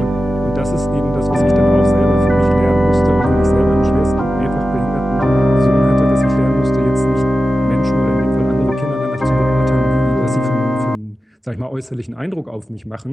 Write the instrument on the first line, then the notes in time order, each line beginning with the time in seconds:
pipe organ
Already playing: G1 G2 G3 B3 D4
1.34 F1 F2 G3 B3 D4 D5
2.30 B4
3.24 D#1 D#2 G3 C4 D#4 G4
4.19 G1 G2 G3 B3 F4
5.22 C2 C3 G3 C4 D#4 D5
6.23 C5
8.72 D5
9.21 C2 C3 C4 D#4 C5
10.19 A#2